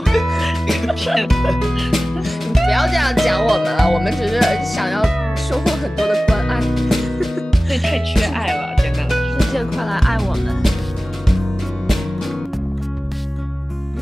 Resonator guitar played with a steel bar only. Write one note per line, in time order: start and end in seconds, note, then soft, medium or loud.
0.07 0.94 B4 loud
0.94 1.29 A4 loud
1.30 1.62 B4 medium
1.61 2.20 G#4 medium
2.57 3.14 F#5 loud
3.19 3.47 D#5 medium
3.49 3.80 D#5 medium
3.79 4.41 F#5 loud
4.42 5.06 F#5 medium
5.04 5.98 E5 loud
5.98 7.18 D#5 medium
7.84 8.44 E5 medium
8.48 8.77 F#5 medium
8.79 9.08 C#5 medium
9.11 10.31 B4 medium